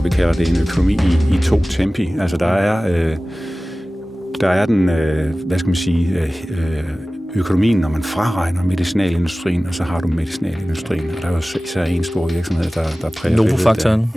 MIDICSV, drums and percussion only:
0, 0, Header, 1, 2, 480
1, 0, Start_track
1, 0, Key_signature, -3, "minor"
1, 0, Tempo, 434783
1, 129, Time_signature, 4, 2, 24, 8
1, 15273, End_track
2, 0, Start_track
2, 0, Title_t, "Drums"
2, 126, Note_on_c, 9, 42, 81
2, 129, Note_on_c, 9, 36, 112
2, 237, Note_off_c, 9, 42, 0
2, 239, Note_off_c, 9, 36, 0
2, 367, Note_on_c, 9, 42, 55
2, 477, Note_off_c, 9, 42, 0
2, 492, Note_on_c, 9, 82, 64
2, 602, Note_off_c, 9, 82, 0
2, 607, Note_on_c, 9, 42, 79
2, 717, Note_off_c, 9, 42, 0
2, 731, Note_on_c, 9, 42, 51
2, 767, Note_off_c, 9, 42, 0
2, 767, Note_on_c, 9, 42, 64
2, 809, Note_off_c, 9, 42, 0
2, 809, Note_on_c, 9, 42, 81
2, 849, Note_on_c, 9, 36, 98
2, 919, Note_off_c, 9, 42, 0
2, 959, Note_off_c, 9, 36, 0
2, 1089, Note_on_c, 9, 38, 114
2, 1089, Note_on_c, 9, 42, 80
2, 1199, Note_off_c, 9, 38, 0
2, 1199, Note_off_c, 9, 42, 0
2, 1213, Note_on_c, 9, 82, 81
2, 1323, Note_off_c, 9, 82, 0
2, 1327, Note_on_c, 9, 42, 52
2, 1438, Note_off_c, 9, 42, 0
2, 1452, Note_on_c, 9, 38, 34
2, 1563, Note_off_c, 9, 38, 0
2, 1568, Note_on_c, 9, 42, 78
2, 1678, Note_off_c, 9, 42, 0
2, 1694, Note_on_c, 9, 36, 61
2, 1805, Note_off_c, 9, 36, 0
2, 1808, Note_on_c, 9, 42, 56
2, 1808, Note_on_c, 9, 82, 57
2, 1918, Note_off_c, 9, 42, 0
2, 1918, Note_off_c, 9, 82, 0
2, 2048, Note_on_c, 9, 42, 76
2, 2158, Note_off_c, 9, 42, 0
2, 2288, Note_on_c, 9, 42, 48
2, 2398, Note_off_c, 9, 42, 0
2, 2413, Note_on_c, 9, 82, 56
2, 2523, Note_off_c, 9, 82, 0
2, 2528, Note_on_c, 9, 42, 71
2, 2639, Note_off_c, 9, 42, 0
2, 2654, Note_on_c, 9, 42, 45
2, 2688, Note_off_c, 9, 42, 0
2, 2688, Note_on_c, 9, 42, 61
2, 2729, Note_off_c, 9, 42, 0
2, 2729, Note_on_c, 9, 42, 77
2, 2840, Note_off_c, 9, 42, 0
2, 3010, Note_on_c, 9, 42, 72
2, 3010, Note_on_c, 9, 82, 53
2, 3120, Note_off_c, 9, 42, 0
2, 3120, Note_off_c, 9, 82, 0
2, 3250, Note_on_c, 9, 42, 47
2, 3360, Note_off_c, 9, 42, 0
2, 3490, Note_on_c, 9, 42, 70
2, 3601, Note_off_c, 9, 42, 0
2, 3729, Note_on_c, 9, 42, 48
2, 3840, Note_off_c, 9, 42, 0
2, 3969, Note_on_c, 9, 42, 76
2, 4079, Note_off_c, 9, 42, 0
2, 4209, Note_on_c, 9, 42, 51
2, 4320, Note_off_c, 9, 42, 0
2, 4448, Note_on_c, 9, 42, 72
2, 4559, Note_off_c, 9, 42, 0
2, 4574, Note_on_c, 9, 42, 45
2, 4609, Note_off_c, 9, 42, 0
2, 4609, Note_on_c, 9, 42, 61
2, 4650, Note_off_c, 9, 42, 0
2, 4650, Note_on_c, 9, 42, 73
2, 4761, Note_off_c, 9, 42, 0
2, 4929, Note_on_c, 9, 42, 72
2, 5039, Note_off_c, 9, 42, 0
2, 5053, Note_on_c, 9, 82, 68
2, 5163, Note_off_c, 9, 82, 0
2, 5167, Note_on_c, 9, 42, 46
2, 5277, Note_off_c, 9, 42, 0
2, 5407, Note_on_c, 9, 42, 71
2, 5517, Note_off_c, 9, 42, 0
2, 5648, Note_on_c, 9, 42, 53
2, 5648, Note_on_c, 9, 82, 48
2, 5758, Note_off_c, 9, 42, 0
2, 5758, Note_off_c, 9, 82, 0
2, 5887, Note_on_c, 9, 42, 73
2, 5997, Note_off_c, 9, 42, 0
2, 6128, Note_on_c, 9, 42, 49
2, 6238, Note_off_c, 9, 42, 0
2, 6253, Note_on_c, 9, 82, 52
2, 6363, Note_off_c, 9, 82, 0
2, 6367, Note_on_c, 9, 42, 69
2, 6477, Note_off_c, 9, 42, 0
2, 6493, Note_on_c, 9, 42, 46
2, 6528, Note_off_c, 9, 42, 0
2, 6528, Note_on_c, 9, 42, 58
2, 6569, Note_off_c, 9, 42, 0
2, 6569, Note_on_c, 9, 42, 75
2, 6679, Note_off_c, 9, 42, 0
2, 6848, Note_on_c, 9, 42, 73
2, 6848, Note_on_c, 9, 82, 51
2, 6959, Note_off_c, 9, 42, 0
2, 6959, Note_off_c, 9, 82, 0
2, 7088, Note_on_c, 9, 42, 47
2, 7199, Note_off_c, 9, 42, 0
2, 7329, Note_on_c, 9, 42, 69
2, 7439, Note_off_c, 9, 42, 0
2, 7569, Note_on_c, 9, 42, 51
2, 7679, Note_off_c, 9, 42, 0
2, 7808, Note_on_c, 9, 42, 74
2, 7919, Note_off_c, 9, 42, 0
2, 8049, Note_on_c, 9, 42, 47
2, 8159, Note_off_c, 9, 42, 0
2, 8172, Note_on_c, 9, 82, 55
2, 8283, Note_off_c, 9, 82, 0
2, 8287, Note_on_c, 9, 42, 66
2, 8397, Note_off_c, 9, 42, 0
2, 8411, Note_on_c, 9, 42, 43
2, 8447, Note_off_c, 9, 42, 0
2, 8447, Note_on_c, 9, 42, 59
2, 8489, Note_off_c, 9, 42, 0
2, 8489, Note_on_c, 9, 42, 74
2, 8599, Note_off_c, 9, 42, 0
2, 8768, Note_on_c, 9, 42, 69
2, 8879, Note_off_c, 9, 42, 0
2, 8893, Note_on_c, 9, 82, 69
2, 9003, Note_off_c, 9, 82, 0
2, 9009, Note_on_c, 9, 42, 46
2, 9119, Note_off_c, 9, 42, 0
2, 9133, Note_on_c, 9, 82, 52
2, 9244, Note_off_c, 9, 82, 0
2, 9248, Note_on_c, 9, 42, 67
2, 9359, Note_off_c, 9, 42, 0
2, 9488, Note_on_c, 9, 42, 47
2, 9488, Note_on_c, 9, 82, 47
2, 9598, Note_off_c, 9, 42, 0
2, 9598, Note_off_c, 9, 82, 0
2, 9727, Note_on_c, 9, 42, 67
2, 9838, Note_off_c, 9, 42, 0
2, 9968, Note_on_c, 9, 42, 45
2, 10078, Note_off_c, 9, 42, 0
2, 10093, Note_on_c, 9, 82, 56
2, 10203, Note_off_c, 9, 82, 0
2, 10206, Note_on_c, 9, 42, 67
2, 10317, Note_off_c, 9, 42, 0
2, 10333, Note_on_c, 9, 42, 42
2, 10367, Note_off_c, 9, 42, 0
2, 10367, Note_on_c, 9, 42, 56
2, 10411, Note_off_c, 9, 42, 0
2, 10411, Note_on_c, 9, 42, 71
2, 10521, Note_off_c, 9, 42, 0
2, 10688, Note_on_c, 9, 42, 65
2, 10688, Note_on_c, 9, 82, 57
2, 10799, Note_off_c, 9, 42, 0
2, 10799, Note_off_c, 9, 82, 0
2, 10929, Note_on_c, 9, 42, 44
2, 11039, Note_off_c, 9, 42, 0
2, 11170, Note_on_c, 9, 42, 66
2, 11280, Note_off_c, 9, 42, 0
2, 11409, Note_on_c, 9, 42, 47
2, 11520, Note_off_c, 9, 42, 0
2, 11649, Note_on_c, 9, 42, 69
2, 11760, Note_off_c, 9, 42, 0
2, 11889, Note_on_c, 9, 42, 46
2, 12000, Note_off_c, 9, 42, 0
2, 12129, Note_on_c, 9, 42, 68
2, 12240, Note_off_c, 9, 42, 0
2, 12256, Note_on_c, 9, 42, 43
2, 12290, Note_off_c, 9, 42, 0
2, 12290, Note_on_c, 9, 42, 57
2, 12332, Note_off_c, 9, 42, 0
2, 12332, Note_on_c, 9, 42, 72
2, 12442, Note_off_c, 9, 42, 0
2, 12609, Note_on_c, 9, 42, 68
2, 12720, Note_off_c, 9, 42, 0
2, 12735, Note_on_c, 9, 82, 76
2, 12845, Note_off_c, 9, 82, 0
2, 12851, Note_on_c, 9, 42, 44
2, 12961, Note_off_c, 9, 42, 0
2, 13090, Note_on_c, 9, 42, 64
2, 13201, Note_off_c, 9, 42, 0
2, 13331, Note_on_c, 9, 42, 46
2, 13331, Note_on_c, 9, 82, 52
2, 13442, Note_off_c, 9, 42, 0
2, 13442, Note_off_c, 9, 82, 0
2, 13571, Note_on_c, 9, 42, 70
2, 13681, Note_off_c, 9, 42, 0
2, 13811, Note_on_c, 9, 42, 47
2, 13922, Note_off_c, 9, 42, 0
2, 13935, Note_on_c, 9, 82, 59
2, 14046, Note_off_c, 9, 82, 0
2, 14050, Note_on_c, 9, 42, 69
2, 14161, Note_off_c, 9, 42, 0
2, 14177, Note_on_c, 9, 42, 44
2, 14211, Note_off_c, 9, 42, 0
2, 14211, Note_on_c, 9, 42, 58
2, 14254, Note_off_c, 9, 42, 0
2, 14254, Note_on_c, 9, 42, 70
2, 14364, Note_off_c, 9, 42, 0
2, 14531, Note_on_c, 9, 42, 69
2, 14531, Note_on_c, 9, 82, 59
2, 14642, Note_off_c, 9, 42, 0
2, 14642, Note_off_c, 9, 82, 0
2, 14771, Note_on_c, 9, 42, 46
2, 14881, Note_off_c, 9, 42, 0
2, 15011, Note_on_c, 9, 42, 69
2, 15121, Note_off_c, 9, 42, 0
2, 15273, End_track
0, 0, End_of_file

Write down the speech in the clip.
vi kalder det en økonomi i, i to tempi. Altså der er, øh, der er den, øh, hvad skal man sige, øh, økonomien, når man fraregner medicinalindustrien, og så har du medicinalindustrien, og der er jo især en stor virksomhed, der, der præger Novofaktoren.